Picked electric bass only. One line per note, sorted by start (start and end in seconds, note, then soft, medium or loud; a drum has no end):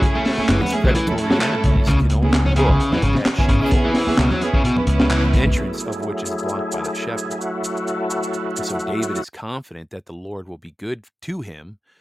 0.38 muted picked electric bass stroke soft
0.49 0.59 F#1 medium
1.64 1.75 C#2 medium
1.88 2.77 C#2 loud
3.03 3.13 G#1 loud
3.49 3.59 G#1 loud
4.08 muted picked electric bass stroke soft
4.18 4.29 C#2 medium
4.87 5.54 C#2 loud